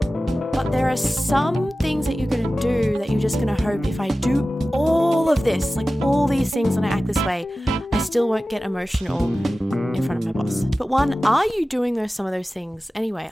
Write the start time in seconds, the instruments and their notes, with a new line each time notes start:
Already playing: reed electric piano A4 B4 D5
0.01 fretless electric bass A1, reed electric piano B2 E3 A3 D4 G4, kick, closed hi-hat
0.14 fretless electric bass A2, reed electric piano E4 B4 C5 E5
0.27 fretless electric bass E2, clean electric guitar C4, kick, snare, closed hi-hat
0.37 reed electric piano D#5, muted fretless electric bass stroke
0.41 reed electric piano E4 B4 C5 E5
0.53 fretless electric bass G1, snare, closed hi-hat
0.64 reed electric piano B2 E3 A3 D4 G4 A4 B4 D5, clean electric guitar E4
0.78 fretless electric bass A1, closed hi-hat
0.92 muted fretless electric bass stroke
1.04 fretless electric bass A1, snare
1.16 fretless electric bass A1, clean electric guitar C4
1.29 reed electric piano B2 E3 A3 D4 F#4 D5, high tom
1.42 reed electric piano E5, mid tom
1.55 clean electric guitar D4, reed electric piano G5, mid tom
1.68 muted fretless electric bass stroke
1.80 fretless electric bass F#1, reed electric piano C#3 F#3 B3 E4 A4 B4, kick, closed hi-hat, splash
1.94 fretless electric bass C#2
2.06 clean electric guitar C#4, kick, closed hi-hat
2.19 fretless electric bass A1
2.31 reed electric piano A4, snare, closed hi-hat
2.44 reed electric piano C#3 F#3 B3 E4 A4, clean electric guitar E4
2.53 reed electric piano C5
2.57 fretless electric bass F#1, reed electric piano C#5, snare, closed hi-hat
2.83 fretless electric bass F#1, closed hi-hat
2.95 clean electric guitar C#4, muted fretless electric bass stroke
3.08 fretless electric bass C#2, reed electric piano C#3 F#3 B3 E4 A4, closed hi-hat
3.33 fretless electric bass C#2, clean electric guitar D4, reed electric piano B4, snare, closed hi-hat
3.59 fretless electric bass D2, reed electric piano D3 G3 C4 F4 A4, kick, closed hi-hat
3.72 fretless electric bass D3
3.84 fretless electric bass A1, clean electric guitar C4, kick, snare, closed hi-hat
3.98 muted fretless electric bass stroke
4.10 fretless electric bass C2, snare, closed hi-hat
4.23 reed electric piano D3 G3 C4 F4 B4, clean electric guitar E4
4.35 fretless electric bass D2, closed hi-hat
4.48 reed electric piano B4, muted fretless electric bass stroke
4.61 fretless electric bass D2, closed hi-hat
4.74 fretless electric bass D2, clean electric guitar C4
4.86 reed electric piano D3 G3 C4 F4 C5, closed hi-hat
5.00 reed electric piano A4
5.11 clean electric guitar D4, closed hi-hat
5.25 reed electric piano C#5, muted fretless electric bass stroke
5.36 fretless electric bass B1, reed electric piano C#3 F#3 B3 E4 A4, kick, closed hi-hat
5.50 fretless electric bass F#2
5.61 clean electric guitar C#4, muted fretless electric bass stroke, kick, closed hi-hat
5.76 fretless electric bass D2, reed electric piano A4
5.87 snare, closed hi-hat
6.00 reed electric piano C#3 F#3 B3 E4 B4, clean electric guitar E4
6.13 fretless electric bass B1, closed hi-hat
6.38 fretless electric bass B1, snare, closed hi-hat
6.53 clean electric guitar C#4
6.64 fretless electric bass F#2, reed electric piano C#3 F#3 B3 E4 A4, snare, closed hi-hat
6.90 fretless electric bass B1, clean electric guitar D4, closed hi-hat
7.16 fretless electric bass A1, reed electric piano G3 A3 C4, clean electric guitar A3 C4 E4, kick, snare
7.43 reed electric piano G4
7.56 reed electric piano B3
7.67 fretless electric bass A1, reed electric piano G3 A3 C4 E4, clean electric guitar A3 C4 E4, kick, snare
7.80 reed electric piano G4
7.92 fretless electric bass A1, reed electric piano G3 A3 C4 F#4, clean electric guitar A3 C4 E4, kick, snare
8.09 reed electric piano E4
8.19 reed electric piano G4
8.34 reed electric piano G#4
8.47 reed electric piano A4
8.94 kick, crash
9.08 fretless electric bass C3
9.19 fretless electric bass A#2, reed electric piano C3 F3 A#3 D#4 G4, kick, closed hi-hat
9.34 fretless electric bass G2
9.45 fretless electric bass G#2, snare, closed hi-hat
9.60 fretless electric bass G2
9.70 fretless electric bass A#2, reed electric piano C3 F3 A#3 D#4 G4, closed hi-hat
9.86 fretless electric bass B2
9.96 fretless electric bass C3, closed hi-hat
10.10 fretless electric bass A#2
10.22 fretless electric bass A2, closed hi-hat
10.35 fretless electric bass G#2, reed electric piano C3 F3 A#3 D#4 F4
10.47 fretless electric bass G2, closed hi-hat
10.62 fretless electric bass C2
10.72 kick, closed hi-hat
10.98 reed electric piano D3 G3 C4 F4 A4, kick, snare, closed hi-hat
11.23 snare, closed hi-hat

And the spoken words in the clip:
but there are some things that you're going to do that you're just going to hope if I do all of this, like all these things, and I act this way, I still won't get emotional in front of my boss. But one, are you doing those some of those things anyway?